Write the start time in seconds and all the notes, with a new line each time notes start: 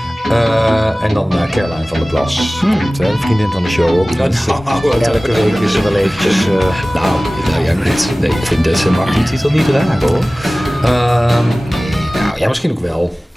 Already playing: E2 B2 B4
0.04 E2
0.25 E2 C#3
0.46 E2 C#3
0.57 E2
0.68 E2 B2
0.99 E2
1.10 E2 C#3
1.30 B1 E2 C#3 D5
1.50 E2 B2 E5
1.72 E2 E5
1.94 E2 C#3
2.16 E2 C#3 D5
2.25 E2
2.37 E2 B2 B4
2.62 G#4
2.68 E2
2.80 E2 C#3 B4
3.00 B1 E2 C#3
3.05 B4
3.22 E2 B2
3.43 E2
3.65 E2 C#3
3.87 E2 C#3 A4
3.97 E2
4.08 E2 B2
4.38 E2
4.49 E2 C#3
4.70 B1 E2 C#3 D5
4.92 A1 A2 E3 E5, kick, closed hi-hat
5.14 A1 E5, kick, closed hi-hat
5.34 A1 A2 F#3, snare, closed hi-hat
5.55 A2 F#3 D5, closed hi-hat
5.65 A1
5.77 A2 E3 C#5, kick, closed hi-hat
5.89 snare
5.98 E5, closed hi-hat
6.08 A1
6.19 A2 F#3 C#5, snare, closed hi-hat
6.38 F#1 A2 F#3 B4, closed hi-hat
6.60 E1 E2 B2, kick, closed hi-hat
6.83 E1, kick, closed hi-hat
7.03 E1 E2 C#3, snare, closed hi-hat
7.25 E2 C#3, kick, closed hi-hat
7.35 E1
7.45 E2 B2, kick, closed hi-hat
7.68 closed hi-hat
7.79 E1, snare
7.87 E2 C#3, snare, closed hi-hat
8.09 B1 E2 C#3, closed hi-hat
8.30 E1 E2 B2 B4, kick, closed hi-hat
8.51 E1 D5, kick, closed hi-hat
8.73 E1 E2 C#3, snare, closed hi-hat
8.94 E2 C#3, closed hi-hat
9.07 E1
9.15 E2 B2 E5, kick, closed hi-hat
9.37 closed hi-hat
9.48 E1
9.58 E2 C#3, snare, closed hi-hat
9.79 B1 E2 C#3, closed hi-hat
10.00 E1 E2 B2, kick, closed hi-hat
10.22 E1, kick, closed hi-hat
10.44 E1 E2 C#3, snare, closed hi-hat
10.48 D#5
10.65 E2 C#3, kick, closed hi-hat
10.76 E1
10.86 E2 B2, kick, closed hi-hat
11.08 closed hi-hat
11.18 E1
11.29 E2 C#3, snare, closed hi-hat
11.49 A1 E2 C#3, closed hi-hat
11.72 B1 B2 F#3 D5, kick, closed hi-hat
11.92 B1 D#5, kick, closed hi-hat
12.13 B1 B2 G#3, snare, closed hi-hat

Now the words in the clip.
Eh, en dan naar Caroline van der Plas. Komt, hè, de vriendin van de show ook. Nou, nou, elke nou, week is er wel eventjes... eh, Nou, nou ja, goed. Nee, ik vind dat ze mag die titel niet dragen, hoor. ehm, nee, nou ja, misschien ook wel.